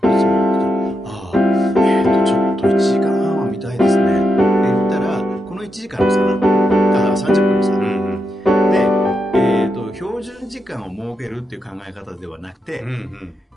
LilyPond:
\new Staff \with { instrumentName = "Grand piano" } { \time 4/4 \key f \major \tempo 4 = 103 << { r1 | r1 | r1 | r2 r8 des''8 d''8 g''8 |
r1 | } \\ { <g c' e' f' a'>4. r8. <g c' e' f' g'>8 r16 <g c' e' f' a'>16 r16 <g c' e' f' a'>8~ | <g c' e' f' a'>16 r16 <g c' e' f' g'>4. r8 <g c' e' f' g'>4 <g b d' fis' a'>8~ | <g b d' fis' a'>4 r4 r16 <g b d' fis' b'>8 r16 <g b d' fis' a'>16 r16 <g b d' fis' a'>8~ | <g b d' fis' a'>16 r16 <g b d' fis' b'>4. r8 <g b d' fis' a'>4 r8 |
<g c' e' f' a'>8 r2. r8 | } >> }